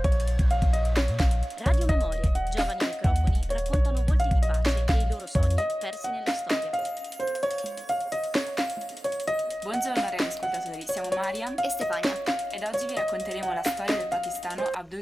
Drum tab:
HH |x-x-x-x--x--x--x--x--x--x--x--x--x--x-x-x-x-x-x-|x--x--x--x--x--x--o--x--x--x--x--x--x-x-x-x-x-x-|x--x--x--x--x--x--x--x--x--x--x--x--x-x-x-x-x-x-|x--x--x--x--x-----o--x--x--x--x--x--x-x-x-x-x-x-|
CP |------------------------x-----x-----------------|------------------x-----x-----------------------|------------------------x-----x-----------------|------------------x-----x-----------------------|
SD |------------------------o-----o-----------------|------------------o-----o-----------------------|------------------------o-----o-----------------|------------------o-----o-----------------------|
BD |o--------o-----o--------------o-----------o-----|o--------o--------------------o-----o-----------|o--------o-----o--------------o-----------o-----|------------------------------------------------|

HH |x-x-x-x--x--x--x--x--x--x--x--x--x--x-x-x-x-x-x-|x--x--x--x--x--x--o--x--x--x--x--x--x-x-x-x-x-x-|x--x--x--x--x--x--x--x--x--x--x--x--x-x-x-x-x-x-|x--x--x--x--x-----o--x--x--x--x--x--x-x-x-x-x---|
CP |------------------------x-----x-----------------|------------------x-----x-----------------------|------------------------x-----x-----------------|------------------x-----x-----------------------|
SD |------------------------o-----o-----------------|------------------o-----o-----------------------|------------------------o-----o-----------------|------------------o-----o-----------------------|
BD |------------------------------------------------|------------------------------------------------|------------------------------------------------|------------------------------------------------|